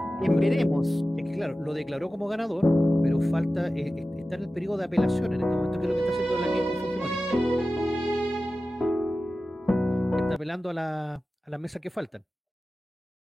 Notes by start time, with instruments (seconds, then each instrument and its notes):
Already playing: upright piano E4 G#4 E5 F#5 G#5 B5
0.27 upright piano E3 G#3 C#4
2.62 upright piano E3 G#3 C#4
4.97 upright piano B1 F#2 D#4 F#4 B4
5.42 upright piano D#4 F#4 B4
5.86 violin section B4
6.44 upright piano D#4 F#4 C#5
7.04 violin section C#5
7.32 upright piano E2 B2 E4 F#4 G#4, violin section B4
7.64 violin section G#4
7.77 upright piano E4 F#4 G#4
8.81 upright piano E4 F#4 G#4
9.68 upright piano B1 F#2 D#4 F#4 B4
10.12 upright piano D#4 F#4 B4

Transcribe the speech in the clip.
veremos. Es que claro, lo declaró como ganador, pero falta, eh, está en el periodo de apelación en este momento, que es lo que está haciendo la con Fujimori. Que está apelando a la, a las mesas que faltan.